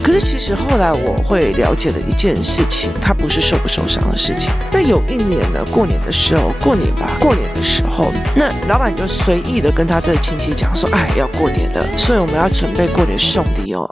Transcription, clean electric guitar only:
0, 0, Header, 1, 2, 480
1, 0, Start_track
1, 0, Key_signature, 4, "major"
1, 0, Tempo, 472441
1, 1195, Time_signature, 4, 2, 24, 8
1, 13885, End_track
2, 0, Start_track
2, 0, Title_t, "Clean electric guitar"
2, 0, Program_c, 0, 27
2, 0, Note_on_c, 0, 69, 100
2, 193, Note_off_c, 0, 69, 0
2, 231, Note_on_c, 0, 69, 100
2, 912, Note_off_c, 0, 69, 0
2, 953, Note_on_c, 0, 73, 106
2, 1400, Note_off_c, 0, 73, 0
2, 3356, Note_on_c, 0, 68, 113
2, 3802, Note_off_c, 0, 68, 0
2, 3836, Note_on_c, 0, 64, 99
2, 4314, Note_on_c, 0, 66, 103
2, 4330, Note_off_c, 0, 64, 0
2, 4791, Note_off_c, 0, 66, 0
2, 4795, Note_on_c, 0, 68, 98
2, 6194, Note_off_c, 0, 68, 0
2, 7194, Note_on_c, 0, 68, 113
2, 7641, Note_off_c, 0, 68, 0
2, 7676, Note_on_c, 0, 64, 99
2, 8154, Note_on_c, 0, 66, 105
2, 8170, Note_off_c, 0, 64, 0
2, 8629, Note_off_c, 0, 66, 0
2, 8633, Note_on_c, 0, 68, 102
2, 10034, Note_off_c, 0, 68, 0
2, 11036, Note_on_c, 0, 69, 111
2, 11514, Note_off_c, 0, 69, 0
2, 11518, Note_on_c, 0, 66, 103
2, 11963, Note_off_c, 0, 66, 0
2, 11999, Note_on_c, 0, 68, 107
2, 12474, Note_off_c, 0, 68, 0
2, 12478, Note_on_c, 0, 69, 97
2, 13876, Note_off_c, 0, 69, 0
2, 13885, End_track
0, 0, End_of_file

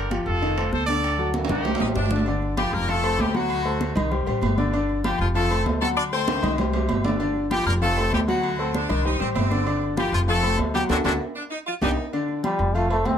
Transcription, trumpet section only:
0, 0, Header, 1, 2, 480
1, 0, Start_track
1, 0, Tempo, 308325
1, 1611, Time_signature, 4, 2, 24, 8
1, 20506, End_track
2, 0, Start_track
2, 0, Title_t, "Trumpet section"
2, 0, Program_c, 0, 61
2, 0, Note_on_c, 0, 67, 72
2, 0, Note_on_c, 0, 70, 95
2, 166, Note_off_c, 0, 70, 0
2, 176, Note_off_c, 0, 67, 0
2, 382, Note_on_c, 0, 69, 97
2, 413, Note_on_c, 0, 65, 73
2, 1065, Note_off_c, 0, 69, 0
2, 1082, Note_off_c, 0, 65, 0
2, 1109, Note_on_c, 0, 72, 94
2, 1143, Note_on_c, 0, 69, 82
2, 1348, Note_on_c, 0, 74, 111
2, 1353, Note_off_c, 0, 69, 0
2, 1360, Note_off_c, 0, 72, 0
2, 1372, Note_on_c, 0, 69, 86
2, 2029, Note_off_c, 0, 74, 0
2, 2041, Note_off_c, 0, 69, 0
2, 2319, Note_on_c, 0, 67, 92
2, 2341, Note_on_c, 0, 63, 72
2, 2995, Note_off_c, 0, 67, 0
2, 3006, Note_off_c, 0, 63, 0
2, 20506, End_track
0, 0, End_of_file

